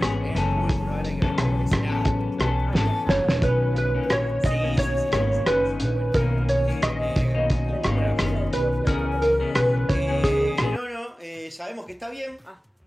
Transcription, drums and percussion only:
0, 0, Header, 1, 2, 480
1, 0, Start_track
1, 0, Key_signature, 5, "major"
1, 0, Tempo, 681818
1, 486, Time_signature, 4, 2, 24, 8
1, 7579, End_track
2, 0, Start_track
2, 0, Title_t, "Drums"
2, 17, Note_on_c, 9, 37, 86
2, 17, Note_on_c, 9, 42, 76
2, 87, Note_off_c, 9, 37, 0
2, 88, Note_off_c, 9, 42, 0
2, 254, Note_on_c, 9, 42, 48
2, 325, Note_off_c, 9, 42, 0
2, 489, Note_on_c, 9, 36, 107
2, 489, Note_on_c, 9, 42, 63
2, 559, Note_off_c, 9, 42, 0
2, 560, Note_off_c, 9, 36, 0
2, 736, Note_on_c, 9, 42, 41
2, 807, Note_off_c, 9, 42, 0
2, 860, Note_on_c, 9, 36, 78
2, 931, Note_off_c, 9, 36, 0
2, 971, Note_on_c, 9, 42, 66
2, 974, Note_on_c, 9, 37, 81
2, 1041, Note_off_c, 9, 42, 0
2, 1044, Note_off_c, 9, 37, 0
2, 1207, Note_on_c, 9, 36, 72
2, 1210, Note_on_c, 9, 42, 49
2, 1218, Note_on_c, 9, 37, 85
2, 1278, Note_off_c, 9, 36, 0
2, 1281, Note_off_c, 9, 42, 0
2, 1289, Note_off_c, 9, 37, 0
2, 1443, Note_on_c, 9, 42, 72
2, 1446, Note_on_c, 9, 36, 85
2, 1513, Note_off_c, 9, 42, 0
2, 1517, Note_off_c, 9, 36, 0
2, 1687, Note_on_c, 9, 42, 44
2, 1693, Note_on_c, 9, 37, 84
2, 1757, Note_off_c, 9, 42, 0
2, 1764, Note_off_c, 9, 37, 0
2, 1937, Note_on_c, 9, 38, 52
2, 2007, Note_off_c, 9, 38, 0
2, 2176, Note_on_c, 9, 38, 73
2, 2247, Note_off_c, 9, 38, 0
2, 2314, Note_on_c, 9, 38, 70
2, 2384, Note_off_c, 9, 38, 0
2, 2409, Note_on_c, 9, 36, 113
2, 2413, Note_on_c, 9, 42, 63
2, 2479, Note_off_c, 9, 36, 0
2, 2484, Note_off_c, 9, 42, 0
2, 2650, Note_on_c, 9, 42, 44
2, 2720, Note_off_c, 9, 42, 0
2, 2886, Note_on_c, 9, 42, 70
2, 2889, Note_on_c, 9, 37, 86
2, 2956, Note_off_c, 9, 42, 0
2, 2959, Note_off_c, 9, 37, 0
2, 3124, Note_on_c, 9, 36, 74
2, 3125, Note_on_c, 9, 42, 47
2, 3195, Note_off_c, 9, 36, 0
2, 3196, Note_off_c, 9, 42, 0
2, 3360, Note_on_c, 9, 42, 65
2, 3363, Note_on_c, 9, 36, 79
2, 3431, Note_off_c, 9, 42, 0
2, 3434, Note_off_c, 9, 36, 0
2, 3603, Note_on_c, 9, 42, 46
2, 3609, Note_on_c, 9, 37, 87
2, 3673, Note_off_c, 9, 42, 0
2, 3680, Note_off_c, 9, 37, 0
2, 3846, Note_on_c, 9, 37, 86
2, 3847, Note_on_c, 9, 42, 76
2, 3916, Note_off_c, 9, 37, 0
2, 3917, Note_off_c, 9, 42, 0
2, 4081, Note_on_c, 9, 42, 55
2, 4151, Note_off_c, 9, 42, 0
2, 4324, Note_on_c, 9, 42, 68
2, 4325, Note_on_c, 9, 36, 111
2, 4394, Note_off_c, 9, 42, 0
2, 4396, Note_off_c, 9, 36, 0
2, 4566, Note_on_c, 9, 42, 44
2, 4637, Note_off_c, 9, 42, 0
2, 4804, Note_on_c, 9, 42, 70
2, 4807, Note_on_c, 9, 37, 86
2, 4874, Note_off_c, 9, 42, 0
2, 4877, Note_off_c, 9, 37, 0
2, 5040, Note_on_c, 9, 42, 50
2, 5043, Note_on_c, 9, 36, 82
2, 5111, Note_off_c, 9, 42, 0
2, 5113, Note_off_c, 9, 36, 0
2, 5279, Note_on_c, 9, 42, 70
2, 5283, Note_on_c, 9, 36, 84
2, 5350, Note_off_c, 9, 42, 0
2, 5354, Note_off_c, 9, 36, 0
2, 5517, Note_on_c, 9, 42, 46
2, 5524, Note_on_c, 9, 37, 82
2, 5588, Note_off_c, 9, 42, 0
2, 5594, Note_off_c, 9, 37, 0
2, 5766, Note_on_c, 9, 37, 88
2, 5766, Note_on_c, 9, 42, 71
2, 5836, Note_off_c, 9, 37, 0
2, 5837, Note_off_c, 9, 42, 0
2, 6004, Note_on_c, 9, 42, 53
2, 6074, Note_off_c, 9, 42, 0
2, 6243, Note_on_c, 9, 42, 68
2, 6245, Note_on_c, 9, 36, 101
2, 6313, Note_off_c, 9, 42, 0
2, 6315, Note_off_c, 9, 36, 0
2, 6492, Note_on_c, 9, 42, 46
2, 6562, Note_off_c, 9, 42, 0
2, 6724, Note_on_c, 9, 42, 73
2, 6727, Note_on_c, 9, 37, 85
2, 6795, Note_off_c, 9, 42, 0
2, 6797, Note_off_c, 9, 37, 0
2, 6966, Note_on_c, 9, 36, 85
2, 6970, Note_on_c, 9, 42, 54
2, 7036, Note_off_c, 9, 36, 0
2, 7040, Note_off_c, 9, 42, 0
2, 7207, Note_on_c, 9, 36, 76
2, 7211, Note_on_c, 9, 42, 69
2, 7277, Note_off_c, 9, 36, 0
2, 7281, Note_off_c, 9, 42, 0
2, 7444, Note_on_c, 9, 42, 43
2, 7450, Note_on_c, 9, 37, 86
2, 7514, Note_off_c, 9, 42, 0
2, 7520, Note_off_c, 9, 37, 0
2, 7579, End_track
0, 0, End_of_file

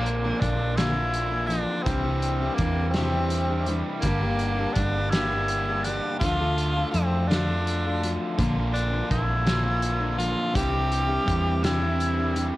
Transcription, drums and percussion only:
0, 0, Header, 1, 2, 480
1, 0, Start_track
1, 0, Tempo, 723764
1, 1242, Time_signature, 6, 3, 24, 8
1, 8340, End_track
2, 0, Start_track
2, 0, Title_t, "Drums"
2, 42, Note_on_c, 9, 42, 50
2, 108, Note_off_c, 9, 42, 0
2, 278, Note_on_c, 9, 36, 72
2, 282, Note_on_c, 9, 42, 56
2, 345, Note_off_c, 9, 36, 0
2, 349, Note_off_c, 9, 42, 0
2, 514, Note_on_c, 9, 42, 75
2, 518, Note_on_c, 9, 38, 98
2, 580, Note_off_c, 9, 42, 0
2, 585, Note_off_c, 9, 38, 0
2, 754, Note_on_c, 9, 42, 53
2, 820, Note_off_c, 9, 42, 0
2, 997, Note_on_c, 9, 42, 55
2, 1063, Note_off_c, 9, 42, 0
2, 1235, Note_on_c, 9, 42, 70
2, 1236, Note_on_c, 9, 36, 111
2, 1301, Note_off_c, 9, 42, 0
2, 1302, Note_off_c, 9, 36, 0
2, 1474, Note_on_c, 9, 42, 53
2, 1540, Note_off_c, 9, 42, 0
2, 1711, Note_on_c, 9, 42, 54
2, 1715, Note_on_c, 9, 36, 78
2, 1777, Note_off_c, 9, 42, 0
2, 1781, Note_off_c, 9, 36, 0
2, 1946, Note_on_c, 9, 42, 82
2, 1951, Note_on_c, 9, 38, 103
2, 2012, Note_off_c, 9, 42, 0
2, 2017, Note_off_c, 9, 38, 0
2, 2189, Note_on_c, 9, 42, 65
2, 2255, Note_off_c, 9, 42, 0
2, 2429, Note_on_c, 9, 42, 55
2, 2496, Note_off_c, 9, 42, 0
2, 2667, Note_on_c, 9, 42, 88
2, 2674, Note_on_c, 9, 36, 102
2, 2733, Note_off_c, 9, 42, 0
2, 2741, Note_off_c, 9, 36, 0
2, 2910, Note_on_c, 9, 42, 48
2, 2977, Note_off_c, 9, 42, 0
2, 3153, Note_on_c, 9, 42, 65
2, 3158, Note_on_c, 9, 36, 76
2, 3219, Note_off_c, 9, 42, 0
2, 3224, Note_off_c, 9, 36, 0
2, 3398, Note_on_c, 9, 42, 81
2, 3403, Note_on_c, 9, 38, 108
2, 3464, Note_off_c, 9, 42, 0
2, 3469, Note_off_c, 9, 38, 0
2, 3636, Note_on_c, 9, 42, 62
2, 3703, Note_off_c, 9, 42, 0
2, 3877, Note_on_c, 9, 42, 59
2, 3944, Note_off_c, 9, 42, 0
2, 4122, Note_on_c, 9, 36, 101
2, 4124, Note_on_c, 9, 42, 77
2, 4188, Note_off_c, 9, 36, 0
2, 4190, Note_off_c, 9, 42, 0
2, 4365, Note_on_c, 9, 42, 51
2, 4431, Note_off_c, 9, 42, 0
2, 4603, Note_on_c, 9, 42, 56
2, 4669, Note_off_c, 9, 42, 0
2, 4849, Note_on_c, 9, 42, 79
2, 4853, Note_on_c, 9, 38, 103
2, 4915, Note_off_c, 9, 42, 0
2, 4920, Note_off_c, 9, 38, 0
2, 5088, Note_on_c, 9, 42, 59
2, 5154, Note_off_c, 9, 42, 0
2, 5330, Note_on_c, 9, 42, 55
2, 5396, Note_off_c, 9, 42, 0
2, 5563, Note_on_c, 9, 36, 105
2, 5563, Note_on_c, 9, 42, 76
2, 5629, Note_off_c, 9, 36, 0
2, 5629, Note_off_c, 9, 42, 0
2, 5805, Note_on_c, 9, 42, 49
2, 5872, Note_off_c, 9, 42, 0
2, 6039, Note_on_c, 9, 36, 78
2, 6040, Note_on_c, 9, 42, 61
2, 6106, Note_off_c, 9, 36, 0
2, 6106, Note_off_c, 9, 42, 0
2, 6276, Note_on_c, 9, 42, 74
2, 6281, Note_on_c, 9, 38, 106
2, 6343, Note_off_c, 9, 42, 0
2, 6347, Note_off_c, 9, 38, 0
2, 6514, Note_on_c, 9, 42, 66
2, 6580, Note_off_c, 9, 42, 0
2, 6763, Note_on_c, 9, 42, 57
2, 6829, Note_off_c, 9, 42, 0
2, 6999, Note_on_c, 9, 36, 103
2, 7002, Note_on_c, 9, 42, 88
2, 7065, Note_off_c, 9, 36, 0
2, 7068, Note_off_c, 9, 42, 0
2, 7240, Note_on_c, 9, 42, 54
2, 7306, Note_off_c, 9, 42, 0
2, 7479, Note_on_c, 9, 36, 79
2, 7484, Note_on_c, 9, 42, 59
2, 7546, Note_off_c, 9, 36, 0
2, 7550, Note_off_c, 9, 42, 0
2, 7720, Note_on_c, 9, 42, 85
2, 7724, Note_on_c, 9, 38, 111
2, 7786, Note_off_c, 9, 42, 0
2, 7791, Note_off_c, 9, 38, 0
2, 7962, Note_on_c, 9, 42, 58
2, 8028, Note_off_c, 9, 42, 0
2, 8198, Note_on_c, 9, 42, 63
2, 8265, Note_off_c, 9, 42, 0
2, 8340, End_track
0, 0, End_of_file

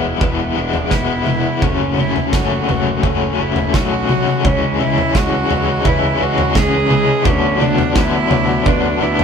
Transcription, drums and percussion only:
0, 0, Header, 1, 2, 480
1, 0, Start_track
1, 0, Key_signature, 3, "minor"
1, 0, Tempo, 705053
1, 1102, Time_signature, 4, 2, 24, 8
1, 6289, End_track
2, 0, Start_track
2, 0, Title_t, "Drums"
2, 144, Note_on_c, 9, 36, 107
2, 145, Note_on_c, 9, 43, 76
2, 212, Note_off_c, 9, 36, 0
2, 213, Note_off_c, 9, 43, 0
2, 500, Note_on_c, 9, 43, 69
2, 568, Note_off_c, 9, 43, 0
2, 618, Note_on_c, 9, 38, 66
2, 622, Note_on_c, 9, 36, 94
2, 686, Note_off_c, 9, 38, 0
2, 690, Note_off_c, 9, 36, 0
2, 859, Note_on_c, 9, 47, 78
2, 927, Note_off_c, 9, 47, 0
2, 1104, Note_on_c, 9, 36, 102
2, 1105, Note_on_c, 9, 43, 91
2, 1172, Note_off_c, 9, 36, 0
2, 1173, Note_off_c, 9, 43, 0
2, 1345, Note_on_c, 9, 47, 65
2, 1413, Note_off_c, 9, 47, 0
2, 1469, Note_on_c, 9, 43, 68
2, 1537, Note_off_c, 9, 43, 0
2, 1584, Note_on_c, 9, 38, 75
2, 1586, Note_on_c, 9, 36, 109
2, 1652, Note_off_c, 9, 38, 0
2, 1654, Note_off_c, 9, 36, 0
2, 1832, Note_on_c, 9, 43, 73
2, 1832, Note_on_c, 9, 47, 71
2, 1900, Note_off_c, 9, 43, 0
2, 1900, Note_off_c, 9, 47, 0
2, 2065, Note_on_c, 9, 36, 97
2, 2065, Note_on_c, 9, 43, 77
2, 2133, Note_off_c, 9, 36, 0
2, 2134, Note_off_c, 9, 43, 0
2, 2424, Note_on_c, 9, 43, 84
2, 2492, Note_off_c, 9, 43, 0
2, 2547, Note_on_c, 9, 36, 107
2, 2547, Note_on_c, 9, 38, 81
2, 2615, Note_off_c, 9, 36, 0
2, 2616, Note_off_c, 9, 38, 0
2, 2785, Note_on_c, 9, 47, 84
2, 2853, Note_off_c, 9, 47, 0
2, 2909, Note_on_c, 9, 47, 74
2, 2977, Note_off_c, 9, 47, 0
2, 3028, Note_on_c, 9, 36, 119
2, 3031, Note_on_c, 9, 43, 83
2, 3096, Note_off_c, 9, 36, 0
2, 3099, Note_off_c, 9, 43, 0
2, 3271, Note_on_c, 9, 47, 75
2, 3339, Note_off_c, 9, 47, 0
2, 3390, Note_on_c, 9, 43, 73
2, 3458, Note_off_c, 9, 43, 0
2, 3506, Note_on_c, 9, 36, 112
2, 3506, Note_on_c, 9, 38, 75
2, 3574, Note_off_c, 9, 36, 0
2, 3575, Note_off_c, 9, 38, 0
2, 3747, Note_on_c, 9, 43, 78
2, 3815, Note_off_c, 9, 43, 0
2, 3983, Note_on_c, 9, 43, 82
2, 3984, Note_on_c, 9, 36, 110
2, 4051, Note_off_c, 9, 43, 0
2, 4052, Note_off_c, 9, 36, 0
2, 4343, Note_on_c, 9, 43, 87
2, 4411, Note_off_c, 9, 43, 0
2, 4462, Note_on_c, 9, 36, 116
2, 4464, Note_on_c, 9, 38, 82
2, 4530, Note_off_c, 9, 36, 0
2, 4532, Note_off_c, 9, 38, 0
2, 4702, Note_on_c, 9, 47, 86
2, 4770, Note_off_c, 9, 47, 0
2, 4937, Note_on_c, 9, 43, 95
2, 4939, Note_on_c, 9, 36, 127
2, 5005, Note_off_c, 9, 43, 0
2, 5007, Note_off_c, 9, 36, 0
2, 5183, Note_on_c, 9, 47, 78
2, 5251, Note_off_c, 9, 47, 0
2, 5299, Note_on_c, 9, 43, 83
2, 5367, Note_off_c, 9, 43, 0
2, 5415, Note_on_c, 9, 38, 89
2, 5417, Note_on_c, 9, 36, 115
2, 5483, Note_off_c, 9, 38, 0
2, 5485, Note_off_c, 9, 36, 0
2, 5656, Note_on_c, 9, 43, 81
2, 5656, Note_on_c, 9, 47, 80
2, 5724, Note_off_c, 9, 43, 0
2, 5724, Note_off_c, 9, 47, 0
2, 5895, Note_on_c, 9, 43, 84
2, 5897, Note_on_c, 9, 36, 114
2, 5963, Note_off_c, 9, 43, 0
2, 5965, Note_off_c, 9, 36, 0
2, 6258, Note_on_c, 9, 43, 88
2, 6289, Note_off_c, 9, 43, 0
2, 6289, End_track
0, 0, End_of_file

